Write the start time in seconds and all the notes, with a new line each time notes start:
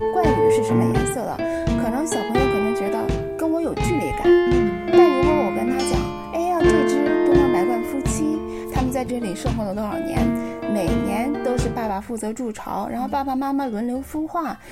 Already playing: C3 A3 D#4
0.00 A4
0.23 A2 A4, kick
0.69 A#2
0.94 C3 G4, kick
1.39 E4
1.66 E3 A#3, kick
2.12 G#4
2.35 G2 G4, kick
2.85 E4
3.09 E3, kick
3.77 G#4, kick
3.83 A#2
4.24 F4
4.51 F3 G#3, kick
4.88 E4
4.93 F4
5.23 F2 G#3, kick
5.67 C4
5.79 D4
5.91 F3, kick
6.60 F2 F4
6.64 F3 A3 D#4, kick
7.06 D#4
7.31 F3 F4, kick
8.05 C3 A3, kick
8.76 F3, kick
9.22 D#4
9.46 C3, kick
9.92 E4
10.16 E3 A#3, kick
10.62 E4
10.87 G2 A#3, kick
11.34 G4
11.59 E3, kick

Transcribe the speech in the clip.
冠羽是什么颜色的？可能小朋友可能觉得跟我有距离感。嗯，但如果我跟他讲，哎呀，这只东方白鹳夫妻，他们在这里生活了多少年？每年都是爸爸负责筑巢，然后爸爸妈妈轮流孵化，